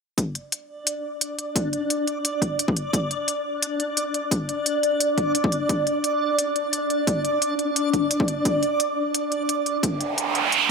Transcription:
0.18 10.70 D4 medium
0.18 10.70 D5 medium
0.18 kick loud
0.18 closed hi-hat medium
0.35 closed hi-hat soft
0.52 closed hi-hat medium
0.87 closed hi-hat medium
1.21 closed hi-hat medium
1.39 closed hi-hat soft
1.56 kick loud
1.56 closed hi-hat medium
1.73 closed hi-hat soft
1.90 closed hi-hat medium
2.07 closed hi-hat soft
2.25 closed hi-hat medium
2.42 kick medium
2.42 closed hi-hat soft
2.59 closed hi-hat medium
2.68 kick loud
2.77 closed hi-hat soft
2.93 kick loud
2.93 closed hi-hat medium
3.11 closed hi-hat soft
3.28 closed hi-hat medium
3.62 closed hi-hat medium
3.80 closed hi-hat soft
3.97 closed hi-hat medium
4.14 closed hi-hat soft
4.31 kick loud
4.31 closed hi-hat medium
4.49 closed hi-hat soft
4.66 closed hi-hat medium
4.83 closed hi-hat soft
5.00 closed hi-hat medium
5.18 kick medium
5.18 closed hi-hat soft
5.35 closed hi-hat medium
5.44 kick loud
5.52 closed hi-hat soft
5.69 kick loud
5.69 closed hi-hat medium
5.87 closed hi-hat soft
6.04 closed hi-hat medium
6.39 closed hi-hat medium
6.56 closed hi-hat soft
6.73 closed hi-hat medium
6.90 closed hi-hat soft
7.07 kick loud
7.07 closed hi-hat medium
7.25 closed hi-hat soft
7.42 closed hi-hat medium
7.59 closed hi-hat soft
7.76 closed hi-hat medium
7.93 kick medium
7.93 closed hi-hat soft
8.11 closed hi-hat medium
8.20 kick loud
8.28 closed hi-hat soft
8.45 kick loud
8.45 closed hi-hat medium
8.63 closed hi-hat soft
8.80 closed hi-hat medium
9.14 closed hi-hat medium
9.32 closed hi-hat soft
9.49 closed hi-hat medium
9.66 closed hi-hat soft
9.83 kick loud
9.83 closed hi-hat medium
9.83 noise sweep medium
10.01 closed hi-hat soft
10.18 closed hi-hat medium
10.35 closed hi-hat soft
10.52 closed hi-hat medium

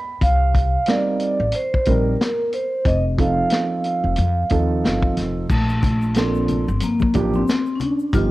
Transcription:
0.00 0.20 B5 medium
0.21 0.75 C2 loud
0.21 0.90 F5 loud
0.21 kick loud
0.21 closed hi-hat medium
0.55 kick medium
0.55 closed hi-hat medium
0.86 1.36 G3 medium
0.86 1.36 C4 medium
0.86 1.36 D#4 medium
0.86 1.36 A#4 medium
0.86 1.56 D5 medium
0.86 snare loud
0.86 closed hi-hat medium
1.20 closed hi-hat medium
1.40 1.51 A1 medium
1.52 1.89 C5 medium
1.52 closed hi-hat medium
1.74 kick medium
1.85 2.14 A#1 medium
1.85 2.11 G3 medium
1.85 2.11 C4 medium
1.85 2.12 D#4 medium
1.85 2.12 A#4 medium
1.85 2.49 A#4 medium
1.85 kick medium
1.85 closed hi-hat medium
2.21 snare loud
2.21 closed hi-hat medium
2.52 2.87 C5 medium
2.52 closed hi-hat medium
2.85 3.39 F1 loud
2.85 3.01 D#5 medium
2.85 kick loud
2.85 closed hi-hat medium
3.18 4.12 F3 medium
3.18 4.12 C4 medium
3.18 4.12 D#4 medium
3.18 4.12 A4 medium
3.18 5.13 F5 medium
3.18 kick medium
3.18 closed hi-hat medium
3.50 snare loud
3.50 closed hi-hat medium
3.84 closed hi-hat medium
4.04 4.15 F1 medium
4.16 4.45 F2 loud
4.16 closed hi-hat medium
4.49 4.86 D#2 medium
4.49 5.44 F3 medium
4.49 5.44 C4 medium
4.49 5.44 D#4 medium
4.49 5.44 A4 medium
4.49 kick medium
4.49 closed hi-hat medium
4.84 5.11 G1 medium
4.84 snare loud
4.84 closed hi-hat medium
5.02 kick medium
5.17 5.44 F1 medium
5.17 snare soft
5.17 closed hi-hat medium
5.50 6.63 A#1 medium
5.50 6.18 A3 medium
5.50 kick loud
5.50 crash medium
5.50 shaker medium
5.69 shaker soft
5.83 kick medium
5.83 closed hi-hat medium
5.83 low conga medium
5.83 shaker soft
6.01 shaker soft
6.14 6.63 F3 medium
6.14 6.64 A#3 medium
6.14 6.84 C4 medium
6.14 6.64 D4 medium
6.14 6.64 A4 medium
6.14 snare loud
6.14 closed hi-hat medium
6.14 shaker medium
6.34 shaker soft
6.48 closed hi-hat medium
6.48 low conga medium
6.48 shaker soft
6.68 6.79 G1 medium
6.68 shaker soft
6.80 7.36 A#3 medium
6.80 closed hi-hat medium
6.80 high conga soft
6.80 shaker medium
7.00 kick medium
7.00 high conga medium
7.00 shaker soft
7.14 7.42 A1 medium
7.14 7.39 F3 medium
7.14 7.39 A#3 medium
7.14 7.39 D4 medium
7.14 7.39 G4 medium
7.14 kick medium
7.14 closed hi-hat medium
7.14 shaker soft
7.34 7.77 C4 medium
7.34 high conga medium
7.34 shaker soft
7.48 snare loud
7.48 closed hi-hat medium
7.48 shaker medium
7.66 shaker soft
7.76 7.81 C#4 medium
7.80 8.15 D4 medium
7.80 closed hi-hat medium
7.80 low conga medium
7.80 shaker soft
8.00 shaker soft
8.13 8.30 G1 loud
8.13 8.30 F3 medium
8.13 8.30 B3 medium
8.13 8.30 D#4 medium
8.13 8.30 F4 loud
8.13 8.30 G4 medium
8.13 kick loud
8.13 closed hi-hat medium
8.13 shaker medium

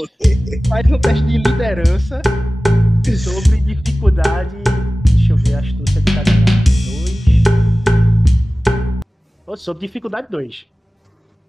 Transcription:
0.24 0.57 B1 loud
0.24 kick medium
0.24 closed hi-hat medium
0.64 0.97 B1 medium
0.64 closed hi-hat soft
0.85 kick medium
1.03 1.37 D2 medium
1.03 cross-stick medium
1.03 closed hi-hat medium
1.45 1.84 B1 medium
1.45 cross-stick medium
1.45 closed hi-hat soft
1.84 2.17 C#2 medium
1.84 kick medium
1.84 closed hi-hat medium
2.24 2.57 B1 medium
2.24 cross-stick medium
2.24 closed hi-hat soft
2.65 2.97 A1 medium
2.65 cross-stick medium
2.65 closed hi-hat medium
3.04 3.37 B1 medium
3.04 closed hi-hat soft
3.45 3.78 C#2 medium
3.45 kick medium
3.45 closed hi-hat medium
3.86 4.26 C#2 medium
3.86 closed hi-hat soft
4.06 kick medium
4.24 4.58 B1 medium
4.24 cross-stick medium
4.24 closed hi-hat medium
4.66 4.98 B1 medium
4.66 cross-stick medium
4.66 closed hi-hat soft
5.05 5.37 A1 medium
5.05 kick medium
5.05 closed hi-hat medium
5.46 5.78 B1 medium
5.46 closed hi-hat soft
5.86 6.18 G1 medium
5.86 closed hi-hat medium
6.07 snare medium
6.25 6.58 A1 medium
6.25 snare medium
6.25 closed hi-hat soft
6.47 snare medium
6.66 7.14 B1 loud
6.66 kick loud
6.66 closed hi-hat medium
6.66 crash medium
7.07 closed hi-hat soft
7.27 7.75 A1 medium
7.27 kick medium
7.45 cross-stick medium
7.45 closed hi-hat medium
7.86 8.34 A1 medium
7.86 cross-stick medium
7.86 closed hi-hat medium
8.26 kick loud
8.26 closed hi-hat medium
8.65 8.98 B1 loud
8.65 cross-stick medium
8.65 closed hi-hat soft

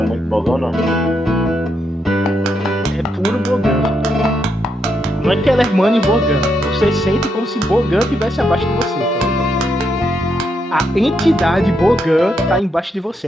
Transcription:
0.00 0.43 E2 medium
0.06 muted nylon-string guitar stroke medium
0.46 1.22 E2 loud
0.46 muted nylon-string guitar stroke medium
0.73 0.76 A3 medium
0.73 0.77 B3 medium
0.73 0.77 E4 medium
0.73 0.77 B4 medium
0.77 0.81 A3 medium
0.77 0.81 B3 medium
0.77 0.81 E4 medium
0.77 0.82 B4 medium
0.82 0.85 A3 medium
0.82 0.86 B3 medium
0.82 0.86 E4 medium
0.82 0.86 B4 medium
0.86 1.05 E3 medium
0.86 1.06 A3 medium
0.86 1.06 B3 medium
0.86 1.05 E4 medium
0.86 1.05 B4 medium
1.06 1.25 B3 soft
1.06 1.25 E4 soft
1.06 1.25 B4 medium
1.25 1.45 B1 loud
1.25 1.45 E3 medium
1.25 1.45 A3 medium
1.25 1.45 B3 medium
1.25 1.45 E4 medium
1.25 1.44 B4 medium
1.46 2.02 E2 medium
1.46 1.65 B3 soft
1.46 1.65 E4 medium
1.46 1.65 B4 medium
1.66 muted nylon-string guitar stroke medium
2.05 2.82 G2 loud
2.05 2.25 G3 medium
2.05 2.25 D4 medium
2.05 2.24 G4 medium
2.05 2.24 B4 medium
2.25 2.44 D4 soft
2.25 2.44 G4 medium
2.25 2.43 B4 medium
2.44 2.54 D4 medium
2.44 2.54 G4 medium
2.44 2.54 B4 medium
2.44 clap medium
2.55 2.58 G3 soft
2.55 2.58 D4 soft
2.55 2.59 G4 medium
2.55 2.59 B4 medium
2.59 2.63 G3 medium
2.59 2.63 D4 medium
2.59 2.64 G4 medium
2.59 2.64 B4 medium
2.64 2.82 G3 medium
2.64 2.83 D4 medium
2.64 2.83 G4 medium
2.64 2.83 B4 medium
2.84 3.04 D2 loud
2.84 muted nylon-string guitar stroke medium
2.84 clap medium
3.05 3.61 G2 medium
3.05 clap medium
3.23 3.63 G3 medium
3.23 3.63 D4 medium
3.23 3.64 G4 medium
3.23 3.64 B4 medium
3.23 clap medium
3.45 clap medium
3.63 4.40 D2 loud
3.63 3.83 D3 medium
3.63 3.83 A3 medium
3.63 3.83 D4 medium
3.63 3.83 F4 medium
3.63 3.82 A4 medium
3.63 3.82 E5 medium
3.83 4.03 D4 soft
3.83 4.03 F4 medium
3.83 4.02 A4 medium
3.83 4.01 E5 medium
4.03 4.08 D4 soft
4.03 4.09 F4 medium
4.03 4.09 A4 medium
4.03 4.09 E5 medium
4.03 clap medium
4.09 4.13 A3 soft
4.09 4.12 D4 medium
4.09 4.13 F4 soft
4.09 4.14 A4 medium
4.09 4.14 E5 medium
4.14 4.17 A3 medium
4.14 4.17 D4 medium
4.14 4.17 F4 medium
4.14 4.18 A4 medium
4.14 4.18 E5 medium
4.18 4.22 A3 medium
4.18 4.22 D4 medium
4.18 4.22 F4 medium
4.18 4.22 A4 medium
4.18 4.22 E5 medium
4.22 4.42 D3 medium
4.22 4.42 A3 medium
4.22 4.43 D4 medium
4.22 4.43 F4 medium
4.22 4.43 A4 medium
4.22 4.43 E5 medium
4.43 4.62 A1 loud
4.43 muted nylon-string guitar stroke medium
4.43 clap medium
4.64 4.82 B1 medium
4.64 clap medium
4.83 5.02 A1 medium
4.83 5.23 D4 medium
4.83 5.23 F4 medium
4.83 5.23 A4 medium
4.83 5.24 E5 medium
4.83 clap medium
5.04 5.22 G#1 medium
5.04 clap medium
5.23 5.42 G1 medium
5.23 6.80 G3 medium
5.23 6.41 D4 soft
5.23 8.44 F#4 medium
5.23 5.43 A4 loud
5.43 5.62 G1 medium
5.43 6.23 B4 medium
5.64 clap medium
5.84 6.03 E5 medium
6.03 6.79 D2 medium
6.03 6.21 D5 loud
6.03 clap medium
6.22 6.82 D5 loud
6.42 6.80 D4 medium
6.42 6.62 C#5 medium
6.42 clap medium
6.62 6.81 B4 medium
6.62 clap medium
6.81 7.01 G1 medium
6.81 7.02 G3 medium
6.81 8.41 A4 loud
7.03 7.21 G1 medium
7.03 7.22 G3 soft
7.23 7.81 G3 soft
7.23 clap medium
7.62 8.38 D2 medium
7.62 clap medium
7.82 8.00 G3 soft
8.01 8.20 G3 medium
8.01 clap medium
8.21 8.41 F#3 medium
8.21 clap medium
8.40 8.60 F1 medium
8.40 9.98 F3 medium
8.40 11.39 F4 loud
8.40 9.00 G#4 loud
8.60 8.80 F1 medium
8.60 9.19 A4 medium
8.82 9.97 F4 soft
8.82 clap medium
9.00 9.60 D5 medium
9.20 9.96 C2 medium
9.20 9.39 C5 loud
9.20 clap medium
9.40 9.59 C5 medium
9.59 9.98 C4 medium
9.59 9.79 B4 medium
9.59 clap medium
9.80 9.98 A4 medium
9.80 clap medium
9.98 10.19 F1 loud
9.98 11.37 F3 medium
9.98 11.11 F4 medium
10.21 10.39 F1 medium
10.40 10.80 C4 soft
10.40 clap medium
10.80 10.98 C2 medium
10.80 11.57 C4 soft
10.80 clap medium
11.00 11.18 A1 medium
11.00 11.52 G#4 medium
11.13 11.21 F4 medium
11.19 11.38 G#1 medium
11.19 11.39 G#3 medium
11.19 11.31 E4 medium
11.19 clap medium
11.31 11.59 F4 medium
11.38 11.58 F1 medium
11.38 11.59 F3 medium
11.38 clap medium
11.59 11.78 E1 medium
11.59 12.60 E3 medium
11.59 12.60 E4 loud
11.59 11.78 A4 medium
11.79 11.97 E1 medium
11.79 12.58 B4 medium
11.99 clap medium
12.18 12.38 E5 medium
12.38 12.60 B1 medium
12.38 12.43 D5 medium
12.38 clap medium
12.43 12.48 E5 medium
12.48 12.58 D5 medium

